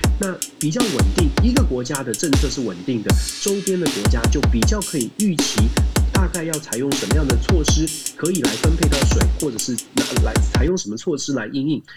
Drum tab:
CC |----------------|----------------|x---------------|----------------|
HH |x-x-x-x-x-x-x---|x---x-xx--------|x-x-x-x-x-x-x---|x-o-x-x-x-x-x-x-|
SD |--------o-------|--------o-------|--------o-------|--------o-------|
BD |o---------o-o-o-|o-------o-------|o---------o-o-o-|o---------o-o-o-|

CC |----------------|----------------|----------------|
HH |x-x-x-x-x-x-x---|x-o-x-xxx-x-xxx-|x-x-x-x-x-x-x---|
SD |--------o-------|--------o----o--|--------o-------|
BD |o---------o-o-o-|o---------o-o-oo|o---------o-o-o-|